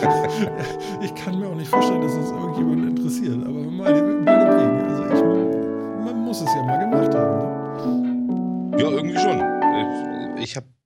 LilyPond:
<<
  \new Staff \with { instrumentName = "Felt piano" } { \time 3/4 \key a \mixolydian \tempo 4 = 69 << { <a' fis'' a''>2 <b' fis'' b''>8. r16 | r4. <d' d''>8 e''16 <d' g' d''>8. | <cis' e' a' cis''>2 r4 | \key b \minor r4 d''8 fis''16 g''16 a''4 | } \\ { r2. | r2. | r4. a''16 fis''16 e''16 d''8. | r2. | } >> }
  \new Staff \with { instrumentName = "Felt piano" } { \time 3/4 \key a \mixolydian dis,2 <a b dis'>4 | e,2 <g b e'>4 | a,2 <cis a e'>4 | \key b \minor b,8 fis8 d'8 fis'8 d'4 | }
>>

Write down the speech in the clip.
ich kann mir auch nicht vorstellen, dass es irgendjemand interessiert, aber meine, meinetwegen. Also ich, man muss es ja mal gemacht haben, ne? Ja, irgendwie schon. Ich, ich hab,